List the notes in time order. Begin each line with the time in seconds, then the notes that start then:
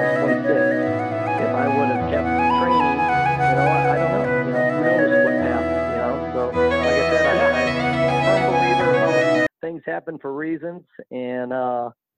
Already playing: B2 E3 B3 C#4 G#4 B4
0.00 B3 D#4 F#4 D#5
0.16 E5
0.27 B3 D#4 F#4 D#5
0.44 C#5
0.54 B3 C#5
0.58 D#4 F#4
0.71 D#5
0.83 A2 E5
0.99 F#5
1.11 B3 C#4 A4 E5
1.27 G#5
1.38 B3 C#4 A4 E5
1.55 F#5
1.67 B3 C#4 G#5
1.71 A4
1.96 E3 B3 F#5
2.00 E2
2.12 E5
2.24 B3 E4 G#4 F#5
2.39 G#5
2.50 B5
2.56 B3 E4 G#4
2.68 B5
2.80 B3 E4 G#5
2.84 G#4
2.97 G#5
3.09 C#2 F#5
3.26 G#5
3.39 C#4 E4 B4 F#5
3.55 F#5
3.67 C#4 E4 G#5
3.71 B4
3.85 F#5
3.95 C#4 E5
3.99 E4 B4
4.25 B2 B4
4.53 B3 D#4 F#4 D#5
4.70 E5
4.80 B3 D#4 D#5
4.86 F#4
4.99 C#5
5.09 B3 D#4 F#4 C#5
5.27 D#5
5.39 E2 E5
5.69 B3 E4 G#4
5.98 B3 E4 G#4
6.27 B3 E4 G#4
6.52 E2 E3 B3 B4
6.70 C#5
6.78 B3 E4 G#4 D#5 E5
6.83 D#5
6.99 E5
7.07 B3 E4 G#4 D#5
7.11 D#5
7.25 C#5
7.34 B3 E4 G#4 C#5 D#5
7.39 C#5
7.54 D#5
7.65 C#2 E5
7.81 F#5
7.92 C#4 E4 B4 E5
8.08 G#5
8.21 C#4 E4 B4 E5
8.37 F#5
8.41 F#5
8.48 C#4 E4 B4 G#5
8.78 B2 B4
8.94 C#5
9.06 B3 D#4 F#4 D#5
9.21 E5
9.35 B3 D#4 F#4 D#5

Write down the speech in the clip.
was 26. If I would have kept training, you know, I don't know, you know, who knows what path, you know. So, like I said, yeah. I, I'm firm believer of how things happen for reasons, and uh,